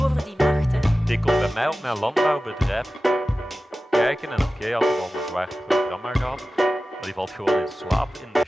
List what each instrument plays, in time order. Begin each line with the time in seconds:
Already playing: fingered electric bass D2
0.18 muted clean electric guitar stroke, closed hi-hat
0.39 fingered electric bass D2, clean electric guitar F#4 A4 D5, closed hi-hat
0.63 fingered electric bass B1
0.83 fingered electric bass A1, kick, cross-stick, closed hi-hat
1.07 closed hi-hat
1.28 clean electric guitar F#4 A4 D5, open hi-hat
1.50 closed hi-hat
1.72 closed hi-hat
1.96 closed hi-hat
2.17 clean electric guitar F#4 B4 D5, closed hi-hat
2.61 kick, cross-stick, closed hi-hat
2.85 closed hi-hat
3.05 clean electric guitar F#4 B4 D5, closed hi-hat
3.29 kick
3.51 closed hi-hat
3.73 muted clean electric guitar stroke, closed hi-hat
3.93 clean electric guitar F#4 A4 D5, closed hi-hat
4.18 closed hi-hat
4.38 kick, cross-stick, closed hi-hat
4.62 closed hi-hat
4.81 clean electric guitar F#4 A4 D5, open hi-hat
5.28 closed hi-hat
5.51 closed hi-hat
5.70 clean electric guitar F#4 B4 D5, closed hi-hat
6.15 kick, cross-stick, closed hi-hat
6.39 closed hi-hat
6.58 clean electric guitar F#4 B4 D5, closed hi-hat
7.04 closed hi-hat
7.27 closed hi-hat
7.47 clean electric guitar F#4 A4 D5, closed hi-hat
7.71 closed hi-hat
7.91 kick, cross-stick, closed hi-hat
8.15 closed hi-hat
8.35 clean electric guitar F#4 A4 D5, open hi-hat